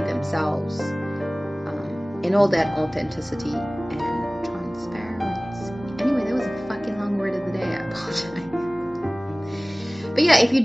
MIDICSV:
0, 0, Header, 1, 2, 480
1, 0, Start_track
1, 0, Key_signature, -2, "major"
1, 0, Tempo, 805369
1, 11, Time_signature, 6, 3, 24, 8
1, 492, Tempo, 858369
1, 972, Tempo, 934579
1, 1932, Tempo, 878477
1, 2412, Tempo, 791557
1, 3852, Tempo, 832178
1, 4332, Tempo, 906344
1, 4812, Tempo, 961538
1, 5292, Tempo, 1050788
1, 5785, End_track
2, 0, Start_track
2, 0, Title_t, "Grand piano"
2, 0, Program_c, 0, 0
2, 0, Control_c, 0, 64, 127
2, 0, Note_on_c, 0, 43, 62
2, 0, Note_on_c, 0, 74, 81
2, 22, Control_c, 0, 64, 0
2, 119, Note_on_c, 0, 50, 44
2, 132, Control_c, 0, 64, 127
2, 240, Note_on_c, 0, 55, 43
2, 316, Note_off_c, 0, 50, 0
2, 367, Note_on_c, 0, 58, 50
2, 438, Note_off_c, 0, 55, 0
2, 473, Note_on_c, 0, 72, 71
2, 481, Note_on_c, 0, 62, 53
2, 485, Note_off_c, 0, 74, 0
2, 559, Note_off_c, 0, 58, 0
2, 600, Note_on_c, 0, 67, 52
2, 672, Note_off_c, 0, 62, 0
2, 702, Note_on_c, 0, 74, 78
2, 711, Note_on_c, 0, 70, 56
2, 715, Note_off_c, 0, 72, 0
2, 792, Note_off_c, 0, 67, 0
2, 836, Note_on_c, 0, 67, 51
2, 913, Note_off_c, 0, 70, 0
2, 963, Note_on_c, 0, 62, 52
2, 1040, Note_off_c, 0, 67, 0
2, 1076, Note_on_c, 0, 58, 47
2, 1162, Note_off_c, 0, 62, 0
2, 1206, Note_on_c, 0, 55, 48
2, 1281, Note_off_c, 0, 58, 0
2, 1329, Note_on_c, 0, 50, 44
2, 1404, Note_off_c, 0, 55, 0
2, 1417, Note_off_c, 0, 43, 0
2, 1420, Note_on_c, 0, 34, 61
2, 1442, Note_on_c, 0, 79, 93
2, 1446, Note_off_c, 0, 74, 0
2, 1451, Note_off_c, 0, 50, 0
2, 1467, Control_c, 0, 64, 0
2, 1565, Control_c, 0, 64, 127
2, 1576, Note_on_c, 0, 41, 45
2, 1694, Note_on_c, 0, 53, 45
2, 1764, Note_off_c, 0, 41, 0
2, 1813, Note_on_c, 0, 58, 54
2, 1884, Note_off_c, 0, 53, 0
2, 1922, Note_on_c, 0, 77, 75
2, 1924, Note_off_c, 0, 79, 0
2, 1930, Note_on_c, 0, 62, 54
2, 2009, Note_off_c, 0, 58, 0
2, 2057, Note_on_c, 0, 65, 51
2, 2130, Note_off_c, 0, 62, 0
2, 2174, Note_off_c, 0, 77, 0
2, 2174, Note_on_c, 0, 82, 105
2, 2183, Note_on_c, 0, 70, 58
2, 2249, Note_off_c, 0, 65, 0
2, 2301, Note_on_c, 0, 74, 61
2, 2367, Note_off_c, 0, 70, 0
2, 2411, Note_on_c, 0, 65, 58
2, 2488, Note_off_c, 0, 74, 0
2, 2535, Note_on_c, 0, 58, 43
2, 2608, Note_off_c, 0, 65, 0
2, 2654, Note_on_c, 0, 53, 50
2, 2729, Note_off_c, 0, 58, 0
2, 2775, Note_on_c, 0, 41, 48
2, 2846, Note_off_c, 0, 53, 0
2, 2850, Note_off_c, 0, 34, 0
2, 2879, Note_on_c, 0, 79, 95
2, 2890, Note_on_c, 0, 34, 57
2, 2893, Note_off_c, 0, 82, 0
2, 2895, Note_off_c, 0, 41, 0
2, 2908, Control_c, 0, 64, 0
2, 2992, Control_c, 0, 64, 127
2, 3010, Note_on_c, 0, 46, 49
2, 3125, Note_on_c, 0, 55, 50
2, 3205, Note_off_c, 0, 46, 0
2, 3257, Note_on_c, 0, 60, 49
2, 3323, Note_off_c, 0, 55, 0
2, 3364, Note_on_c, 0, 74, 91
2, 3367, Note_off_c, 0, 79, 0
2, 3380, Note_on_c, 0, 63, 50
2, 3448, Note_off_c, 0, 60, 0
2, 3494, Note_on_c, 0, 67, 57
2, 3568, Note_off_c, 0, 63, 0
2, 3603, Note_on_c, 0, 75, 76
2, 3607, Note_off_c, 0, 74, 0
2, 3614, Note_on_c, 0, 72, 54
2, 3683, Note_off_c, 0, 67, 0
2, 3738, Note_on_c, 0, 67, 46
2, 3803, Note_off_c, 0, 72, 0
2, 3845, Note_off_c, 0, 75, 0
2, 3848, Note_on_c, 0, 63, 56
2, 3923, Note_off_c, 0, 67, 0
2, 3962, Note_on_c, 0, 60, 43
2, 4035, Note_off_c, 0, 63, 0
2, 4073, Note_on_c, 0, 74, 79
2, 4086, Note_on_c, 0, 55, 45
2, 4155, Note_off_c, 0, 60, 0
2, 4209, Note_on_c, 0, 46, 45
2, 4281, Note_off_c, 0, 55, 0
2, 4305, Note_off_c, 0, 34, 0
2, 4319, Note_on_c, 0, 72, 75
2, 4325, Note_off_c, 0, 74, 0
2, 4329, Note_on_c, 0, 33, 64
2, 4332, Note_off_c, 0, 46, 0
2, 4342, Control_c, 0, 64, 0
2, 4451, Control_c, 0, 64, 127
2, 4451, Note_on_c, 0, 45, 43
2, 4562, Note_on_c, 0, 70, 71
2, 4563, Note_off_c, 0, 72, 0
2, 4573, Note_on_c, 0, 53, 46
2, 4642, Note_off_c, 0, 45, 0
2, 4696, Note_on_c, 0, 60, 41
2, 4764, Note_off_c, 0, 53, 0
2, 4804, Note_on_c, 0, 65, 74
2, 4807, Note_off_c, 0, 70, 0
2, 4883, Note_off_c, 0, 60, 0
2, 4933, Note_on_c, 0, 60, 42
2, 5024, Note_off_c, 0, 33, 0
2, 5041, Note_off_c, 0, 65, 0
2, 5047, Note_off_c, 0, 60, 0
2, 5053, Note_on_c, 0, 67, 75
2, 5054, Control_c, 0, 64, 0
2, 5059, Note_on_c, 0, 43, 58
2, 5159, Control_c, 0, 64, 127
2, 5178, Note_on_c, 0, 51, 39
2, 5300, Note_on_c, 0, 55, 43
2, 5368, Note_off_c, 0, 51, 0
2, 5422, Note_on_c, 0, 58, 38
2, 5486, Note_off_c, 0, 55, 0
2, 5533, Note_on_c, 0, 70, 62
2, 5534, Note_off_c, 0, 67, 0
2, 5541, Note_on_c, 0, 63, 39
2, 5608, Note_off_c, 0, 58, 0
2, 5662, Note_on_c, 0, 58, 38
2, 5728, Note_off_c, 0, 63, 0
2, 5759, Note_off_c, 0, 43, 0
2, 5772, Note_off_c, 0, 70, 0
2, 5777, Note_off_c, 0, 58, 0
2, 5780, Control_c, 0, 64, 0
2, 5785, End_track
0, 0, End_of_file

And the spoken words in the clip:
themselves um, in all that authenticity and transparency. Anyway, that was a fucking long word of the day. I apologize. But yeah, if you